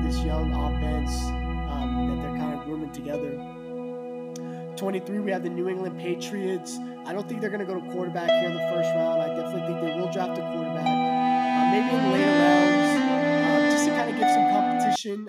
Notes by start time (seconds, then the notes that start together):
Already playing: B1 E3 B3
1.81 F#5
2.67 E3 B3
3.13 B4
8.28 E5
10.86 G5
11.11 B3
11.90 C4
12.17 D4
12.96 C4
13.22 D4
14.22 F#5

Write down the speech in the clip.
This young offense um, that they're kind of grooming together. 23, we have the New England Patriots. I don't think they're going to go to quarterback here in the first round. I definitely think they will draft a quarterback, uh, maybe in later rounds, uh, just to kind of give some competition.